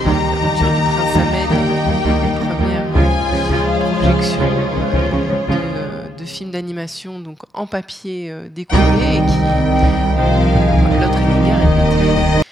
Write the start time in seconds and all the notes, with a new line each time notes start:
Already playing: G4
0.05 D#2 D#3 G3 A#3 D#4 G4 D#5 A#5, taiko
0.42 D#2 D#3 G3
0.59 D#3 G3 A#3, taiko
1.14 D#2 D#3 G3 A#3, taiko
1.50 D#2 D#3 G3 A#3 G5
1.68 D#3 G3 D#4
1.87 D#2 D#3 G3
2.04 D#3 G3 A#3, taiko
2.22 D#2 D#3 G3
2.40 D#3 G3 A#3
2.59 D#2 D#3 G3 A#3
2.95 C#2 C#3 F3 G#3 F4 G#4 C#5 G#5, taiko
3.31 C#2 C#3 F3 G#3
3.49 C#3 F3 F4, taiko
3.67 F5
4.02 C#2 C#3 F3 F4, taiko
4.39 C#2 C#3 F3 F4 C#5
4.57 C#3 F3 C#4
4.75 C#2 C#3 F3 G#3
4.93 C#3 F3 F4, taiko
5.11 C#2 C#3 F3 C#4
5.29 C#3 F3 G#3
5.47 C#2 C#3 F3 F4
8.72 C2 C3 D#3 G3 C4 D#4 D#5 G5, taiko
8.92 taiko low-mid
9.10 D#3 G3 D#4
9.28 C3, taiko
9.45 C2 G3 D#4
9.82 C3 G3 D#4, taiko
10.17 C2 C3 F3 G3 D#4 C5 F5
10.37 C4
10.54 D#3 D#4 G#4, taiko low-mid
10.73 C3, taiko
10.89 C2 D#3 G3 D#4 G4 D#5, taiko low-mid
11.09 G3 G5
11.14 G3
11.27 C3 G3 D#4
11.38 F3 F5
11.61 D#1 D#2 D#3 G3 A#3 D#4 D#5, taiko
11.99 G3 D#4
12.18 D#3, taiko
12.35 D#2 G3 D#4 C5